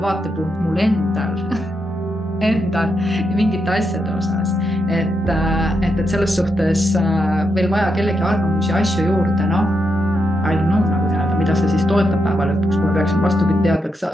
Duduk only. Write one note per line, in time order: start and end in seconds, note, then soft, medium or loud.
0.00 0.34 D4 medium
0.35 0.96 C4 medium
0.94 1.58 B3 medium
1.56 2.52 A3 medium
2.78 4.02 B3 medium
4.00 6.46 C4 medium
7.70 9.56 C4 medium
9.55 10.19 D4 medium
10.18 10.82 C4 medium
10.80 11.42 B3 medium
11.41 12.34 C4 medium
12.65 13.76 D4 medium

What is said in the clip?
vaatepunkt mul endal endal mingite asjade osas. et, äh, et, et selles suhtes äh, veel vaja kellegi arvamusi, asju juurde, noh. I don't know nagu nii-öelda, mida see siis toetab päeva lõpuks, kui me peaksime vastupidi teadlikuks,